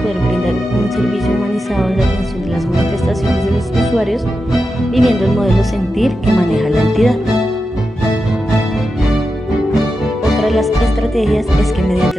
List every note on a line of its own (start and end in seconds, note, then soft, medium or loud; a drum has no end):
0.00 0.20 B4 soft
0.00 1.75 D#5 soft
0.00 1.75 F#5 medium
0.19 0.27 B1 soft
0.19 0.31 B1 soft
0.19 0.30 B2 soft
0.19 1.71 B3 medium
0.19 0.44 B4 soft
0.19 1.70 D#5 soft
0.45 0.53 B1 soft
0.45 0.57 B1 soft
0.45 0.55 B2 soft
0.45 0.55 F#4 soft
0.71 0.79 B1 soft
0.71 0.83 B1 soft
0.71 0.81 B2 soft
0.71 0.80 D#4 soft
0.97 1.05 B1 soft
0.97 1.08 B1 soft
0.97 1.07 B2 soft
0.97 1.05 F#4 soft
1.22 1.30 B1 soft
1.22 1.33 B1 soft
1.22 1.32 B2 soft
1.22 1.47 B4 soft
1.73 1.81 B1 soft
1.73 1.85 B1 soft
1.73 1.84 B2 soft
1.73 1.98 A3 soft
1.73 1.81 D#4 soft
1.98 2.06 E1 soft
1.98 2.09 E2 soft
1.98 2.37 B3 soft
1.98 2.23 B3 soft
1.98 2.23 E5 soft
1.98 2.23 G5 medium
1.98 taiko soft
1.98 impact soft
2.38 2.50 D4 medium
2.50 2.58 E1 soft
2.50 2.60 E2 soft
2.50 2.59 B3 soft
2.50 2.89 E4 soft
2.50 2.60 G4 soft
2.50 2.59 B4 soft
2.75 2.83 E1 medium
2.75 2.85 E2 soft
2.75 2.99 B3 medium
2.75 2.98 E5 soft
2.75 2.98 G5 soft
2.89 3.01 F#4 medium
2.98 3.07 E1 soft
2.98 3.09 E2 soft
2.98 3.09 B3 soft
2.98 3.51 G4 medium
2.98 3.08 B4 soft
2.98 3.06 E5 soft
3.24 3.32 E1 medium
3.24 3.35 E2 medium
3.24 3.49 B3 medium
3.24 3.48 E5 soft
3.24 3.48 G5 soft
3.49 3.57 E1 soft
3.49 3.58 E2 soft
3.49 3.59 B3 soft
3.49 3.76 F#4 medium
3.49 3.59 B4 soft
3.49 3.57 E5 soft
3.74 3.82 E1 soft
3.74 3.82 E2 medium
3.74 4.00 B3 soft
3.74 4.51 E4 medium
3.74 3.98 E5 soft
3.74 3.98 G5 medium
4.23 4.31 E1 soft
4.23 4.34 E2 soft
4.23 4.34 B3 soft
4.23 4.33 G4 soft
4.23 4.33 B4 soft
4.49 4.57 E1 medium
4.49 4.59 E2 medium
4.49 4.74 B3 medium
4.49 4.76 B3 medium
4.49 4.74 E5 soft
4.49 4.75 G5 soft
4.73 4.81 E1 soft
4.73 4.83 B3 soft
4.73 4.83 B4 soft
4.73 4.84 E5 soft
4.78 4.86 E2 soft
4.78 5.25 B3 medium
4.98 5.06 E1 medium
4.98 5.10 E2 medium
4.98 5.24 B3 medium
4.98 5.23 E5 soft
4.98 5.24 G5 medium
5.24 5.32 E1 soft
5.24 5.34 E2 soft
5.24 5.33 B3 soft
5.24 5.50 B3 medium
5.24 5.33 B4 soft
5.24 5.33 E5 soft
5.48 5.56 A1 medium
5.48 5.59 A2 soft
5.48 5.74 A3 soft
5.48 5.88 C4 medium
5.48 5.74 E5 soft
5.48 5.74 A5 medium
5.48 taiko medium
5.87 6.00 E4 medium
5.98 6.06 A1 soft
5.98 6.08 A3 soft
5.98 6.37 F#4 medium
5.98 6.08 A4 soft
6.02 6.10 A2 soft
6.02 6.10 C5 soft
6.23 6.31 A1 medium
6.23 6.49 A3 medium
6.23 6.49 E5 medium
6.27 6.35 A2 medium
6.27 6.50 A5 medium
6.35 6.49 G4 medium
6.47 6.58 A1 soft
6.47 6.59 A2 soft
6.47 6.59 A3 soft
6.47 6.98 A4 medium
6.47 6.59 C5 soft
6.47 6.58 E5 soft
6.74 6.83 A1 medium
6.74 6.85 A2 medium
6.74 6.99 A3 medium
6.74 6.99 E5 medium
6.74 6.98 A5 medium
6.97 7.08 A1 soft
6.97 7.09 A2 soft
6.97 7.09 A3 soft
6.97 7.24 G4 medium
6.97 7.08 C5 soft
7.01 7.09 E5 medium
7.23 7.34 A1 medium
7.23 7.35 A2 medium
7.23 7.49 A3 medium
7.23 7.83 F#4 medium
7.23 7.50 E5 medium
7.23 7.49 A5 medium
7.74 7.82 A1 soft
7.74 7.85 A2 soft
7.74 7.84 A3 soft
7.74 7.84 A4 soft
7.74 7.84 C5 soft
7.99 8.08 A1 medium
7.99 8.09 A2 medium
7.99 8.24 A3 medium
7.99 8.23 E4 medium
7.99 8.25 E5 medium
7.99 8.23 A5 medium
8.24 8.32 A1 soft
8.24 8.35 A2 soft
8.24 8.35 A3 soft
8.24 8.74 E4 medium
8.24 8.34 C5 soft
8.24 8.34 E5 soft
8.48 8.56 A1 medium
8.48 8.59 A2 medium
8.48 8.74 A3 medium
8.48 8.74 E5 medium
8.48 8.74 A5 medium
8.74 8.82 A1 soft
8.74 8.84 A2 soft
8.74 8.83 A3 soft
8.74 8.85 C5 soft
8.74 8.83 E5 medium
8.97 9.06 D2 medium
8.97 9.09 D3 medium
8.97 9.24 A3 medium
8.97 9.34 D4 medium
8.97 9.23 F#5 medium
8.97 taiko medium
9.03 9.25 D5 medium
9.38 9.50 F#4 medium
9.46 9.57 D2 soft
9.46 9.57 A3 soft
9.46 9.86 G4 medium
9.46 9.58 A4 soft
9.51 9.59 D3 soft
9.51 9.59 F#4 soft
9.73 9.81 D2 medium
9.73 9.83 D3 medium
9.73 9.98 A3 medium
9.73 9.99 D5 medium
9.73 9.99 F#5 medium
9.84 9.98 A4 medium
9.96 10.07 D2 soft
9.96 10.07 A3 soft
9.96 10.49 B4 medium
10.00 10.08 D3 soft
10.00 10.09 A4 soft
10.00 10.11 D5 soft
10.24 10.33 D2 medium
10.24 10.34 D3 medium
10.24 10.49 A3 medium
10.24 10.48 D5 medium
10.24 10.50 F#5 medium
10.48 10.57 D2 soft
10.48 10.59 D3 soft
10.48 10.59 A3 soft
10.48 10.74 A4 medium
10.48 10.59 A4 soft
10.48 10.58 D5 medium
10.73 10.83 D2 medium
10.73 10.84 D3 medium
10.73 10.99 A3 medium
10.73 11.12 D4 medium
10.73 10.98 D5 medium
10.73 10.98 F#5 medium
10.73 taiko medium
11.13 11.26 F#4 medium
11.24 11.33 D2 soft
11.24 11.34 D3 soft
11.24 11.34 A3 soft
11.24 11.32 F#4 soft
11.24 11.63 G4 medium
11.24 11.35 A4 soft
11.49 11.57 D2 medium
11.49 11.60 D3 medium
11.49 11.74 A3 medium
11.49 11.73 D5 medium
11.49 11.74 F#5 medium
11.49 taiko medium
11.63 11.75 A4 medium
11.73 11.84 D2 soft
11.73 11.84 D3 soft
11.73 11.84 A3 soft
11.73 11.82 A4 soft
11.73 12.11 B4 medium
11.73 11.85 D5 soft
11.98 12.08 D2 medium
11.98 12.10 D3 medium
11.98 12.11 A3 medium
11.98 12.11 D5 medium
11.98 12.11 F#5 medium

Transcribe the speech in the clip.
poder brindar un servicio humanizado en la atención de las manifestaciones de los usuarios, viviendo el modelo sentir que maneja la entidad. Otra de las estrategias es que mediante